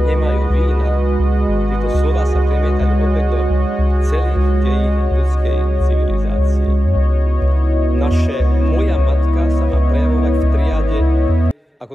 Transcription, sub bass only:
X:1
M:4/4
L:1/16
Q:"Swing 16ths" 1/4=104
K:C#m
V:1 name="Sub bass" clef=bass
C,,3 C,,4- C,, C,,2 G,,,3 C,,3 | C,,3 C,,4- C,, C,, z C,,4 C,,2- | C,,3 C,,4- C,, C,,2 G,,,2 C,,2 C,, F,, | C,,3 C,,4- C,, E,, z C,,4 C,,2- |
C,,3 C,,4- C,, C,,2 G,,,2 C,,2 E,, F,, |]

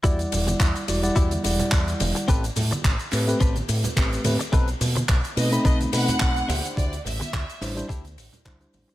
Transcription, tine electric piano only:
X:1
M:4/4
L:1/16
Q:"Swing 16ths" 1/4=107
K:Em
V:1 name="Tine electric piano"
[G,Edf]6 [G,EFd] [G,Edf]3 [G,Edf]6 | z6 [A,CGB] [A,CGB] z4 [A,CGB]2 [A,CGB] z | z6 [A,C^DB] [A,CDb]3 [A,CDb]4 z2 | z6 [G,DEc] [G,DEc] z4 [G,DEc] [G,DEc]3 |]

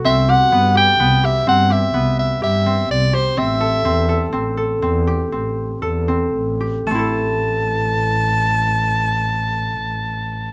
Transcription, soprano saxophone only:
X:1
M:7/4
L:1/8
Q:1/4=121
K:Ador
V:1 name="Soprano saxophone"
e f2 g2 e f e2 e e2 d c | e4 z8 z2 | a12- a2 |]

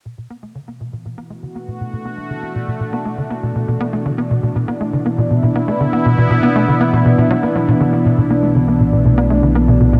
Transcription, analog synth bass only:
X:1
M:4/4
L:1/16
Q:1/4=120
K:Bphr
V:1 name="Analog synth bass" clef=bass
B,, B,, B, A, D, B, B,, B,, B,, B, A, D, B, B,, B,, B,, | B, A, D, B, B,, B,, B,, B, A, D, B, B,, B,, B,, B, A, | D, B, B,, B,, B,, B, A, D, B, B,, B,, B,, B, A, D, B, | B,, B,, B,, B, A, D, B, B,, B,, B,, F, B, F, B,, D, B, |
B,, B,, B, A, D, B, B,, B,, B,, B, A, D, B, B,, B,, B,, |]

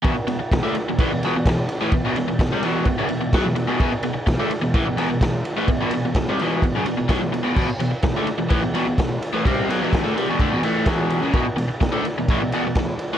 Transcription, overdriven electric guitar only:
X:1
M:4/4
L:1/16
Q:1/4=127
K:Em
V:1 name="Overdriven electric guitar" clef=bass
[E,,B,,] z [E,,B,,] z [E,,B,,] [D,A,] z [E,,B,,] [A,,E,] [E,,B,,] [E,,B,,] [E,,B,,] [E,,B,,]2 z [A,,E,] | [E,,B,,] [E,,B,,] [E,,B,,] [E,,B,,] [E,,B,,] [C,G,] [E,,B,,E,]2 [E,,B,,] [F,,^C,] [E,,B,,] [E,,B,,] [B,,F,] [E,,B,,] [E,,B,,] [E,,B,,] | [E,,B,,] z [E,,B,,] z [E,,B,,] [D,A,] z [E,,B,,] [A,,E,] [E,,B,,] [E,,B,,] [E,,B,,] [E,,B,,]2 z [A,,E,] | [E,,B,,] [E,,B,,] [E,,B,,] [E,,B,,] [E,,B,,] [C,G,] [E,,B,,E,]2 [E,,B,,] [F,,^C,] [E,,B,,] [E,,B,,] [B,,F,] [E,,B,,] [E,,B,,] [E,,B,,] |
[E,,B,,] z [E,,B,,] z [E,,B,,] [D,A,] z [E,,B,,] [A,,E,] [E,,B,,] [E,,B,,] [E,,B,,] [E,,B,,]2 z [A,,E,] | [C,G,C]2 [B,,F,] [E,,B,,E,]2 [D,A,] [C,G,] [E,,B,,] [D,A,] [E,,B,,] [A,,E,A,]2 [E,,B,,E,]3 [F,,^C,] | [E,,B,,] z [E,,B,,] z [E,,B,,] [D,A,] z [E,,B,,] [A,,E,] [E,,B,,] [E,,B,,] [E,,B,,] [E,,B,,]2 z [A,,E,] |]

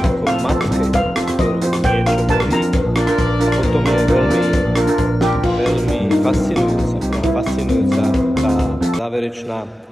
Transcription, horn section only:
X:1
M:4/4
L:1/8
Q:1/4=133
K:Bb
V:1 name="Horn section"
z8 | z4 z [Dd]3 | [B,B] [Dd] [Dd]4 z2 | z8 |
z8 |]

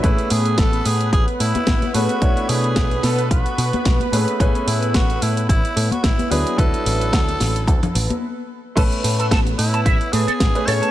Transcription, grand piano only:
X:1
M:4/4
L:1/16
Q:"Swing 16ths" 1/4=110
K:A
V:1 name="Grand piano"
[A,CGB]12- [A,CGB]2 [A,CGB]2 | [A,DEc]12- [A,DEc]2 [A,CGB]2 | [A,CGB]12- [A,CGB]2 [F,DEB]2 | [F,DEB]12 z4 |
[A,CB]12- [A,CB] [A,CGB] [A,CGc]2 |]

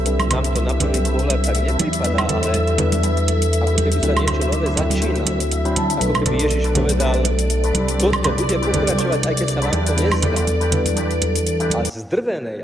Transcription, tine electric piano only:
X:1
M:4/4
L:1/16
Q:"Swing 16ths" 1/4=121
K:Em
V:1 name="Tine electric piano"
[G,CDAB]6 [G,CDAB]8 z2 | [G,B,DEB]6 [G,B,DEB]8- [G,B,DEB]2 | [F,CDEA]6 [F,CDEA]6- [F,CDEA] [F,CDEb]3 | [F,A,B,DA]6 [F,A,B,DA]8 z2 |
[G,CDAB]6 [G,CDAB]8 z2 | [G,B,DEB]6 [G,B,DEB]8- [G,B,DEB]2 |]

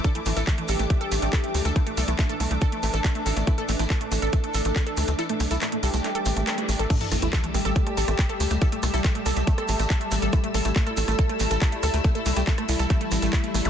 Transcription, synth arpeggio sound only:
X:1
M:4/4
L:1/16
Q:1/4=140
K:Cmix
V:1 name="Synth arpeggio sound"
A A, A, A A, A, A A, A, A A, A, A A, A, A | A, A, A A, A, A A, A, A A, A, A A, A, A A, | A, A A, A, A A, A, A A, A, A A, A, A A, A, | A A, A, A A, A, A A, A, A A, A, A A, A, A |
A, A A, A, A A, A, A A, A, A A, A, A A, A, | A A, A, A A, A, A A, A, A A, A, A A, A, A | A, A, A A, A, A A, A, A A, A, A A, A, A A, | A, A A, A, A A, A, A A, A, z A, A, A, A, A, |]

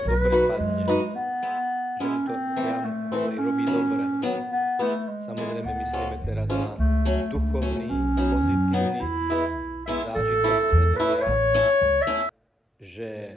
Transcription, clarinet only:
X:1
M:2/4
L:1/8
Q:1/4=107
K:B
V:1 name="Clarinet"
B2 G,2 | [K:E] B,3 C | =C2 A,2 | C3 B, |
B, A, G,2 | B,2 z C | A,2 A,2 | C3 B, |
E3 e | [K:A] A3 B | c3 e |]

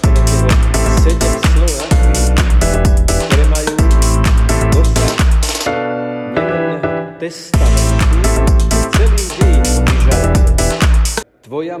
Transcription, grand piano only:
X:1
M:4/4
L:1/16
Q:1/4=128
K:Am
V:1 name="Grand piano"
[A,,CGAe]6 [A,,CGAe] [A,,CGAe]2 z [A,,CGAe] z4 z | [B,,DABf]6 [E,DGBe] [E,DGBe]2 z [E,DGBe] z4 z | [A,,CGAe]6 [A,,CGAe] [A,,CGAe]2 z [A,,CGAe] z4 z | [B,,DABf]6 [E,DGBe] [E,DGBe]2 z [E,DGBe] z4 z |
[A,,CGAe]6 [A,,CGAe] [A,,CGAe]2 z [A,,CGAe] z4 z | [B,,DABf]6 [E,DGBe] [E,DGBe]2 z [E,DGBe] z4 z |]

